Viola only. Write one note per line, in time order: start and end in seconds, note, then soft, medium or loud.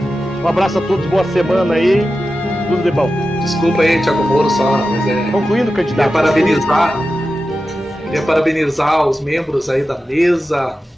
0.01 0.51 F4 soft
0.50 1.00 G#4 soft
0.98 1.94 A#4 medium
1.95 2.95 G#4 medium
2.93 3.41 G4 soft
3.42 3.94 F4 medium
3.92 4.44 D#4 medium
4.42 4.91 F4 medium
4.92 5.42 D#4 soft
5.41 6.96 G#4 medium
6.95 7.52 G4 soft
7.50 8.07 A#4 soft
8.06 8.42 C5 soft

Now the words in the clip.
Um abraço a todos, boa semana aí. Tudo de bom. Desculpa aí, Thiago Moro, só, mas é. Concluindo, candidato. Queria parabenizar. Queria parabenizar os membros aí da mesa.